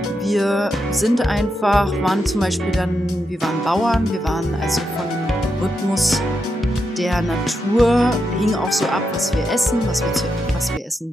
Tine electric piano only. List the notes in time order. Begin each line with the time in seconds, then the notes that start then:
Already playing: A3 C#4 D4 C#5
0.06 B4
0.50 C#5
0.73 B4
1.18 A#4
1.40 A4
1.63 G4
1.86 F#4
2.08 E4
3.76 G3 D4 F#4
4.10 A4
4.29 G4
4.62 G5
4.77 F#5
4.96 E5
5.10 F#5
5.30 C#5
5.44 A3 B3 F#4 D5
5.63 F#5
5.97 B4
6.45 A3 B3 F#4
8.14 G3 B3 D4 F#4 A4
8.33 G4
8.67 G5
8.82 E5
9.01 C#5
9.16 D5
9.35 B4
9.49 B4
9.68 A4
10.02 C#5